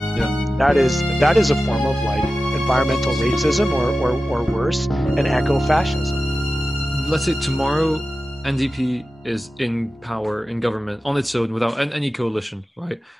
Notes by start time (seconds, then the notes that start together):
Already playing: G#1 G#3 D#4 F#5 F#6
0.18 C2 D#4 F#5 F#6
0.68 C#2 F3 F5 F6
1.20 G#3
1.71 C#4 G#4 G#5
2.23 C#2 F4 C#5 C#6
2.77 C#4
3.33 F4
3.89 C#4
4.47 C2 F4
4.90 C#2
4.98 G#2
5.05 C#2 C#4
5.10 F4 F6
5.20 G#4
5.28 F5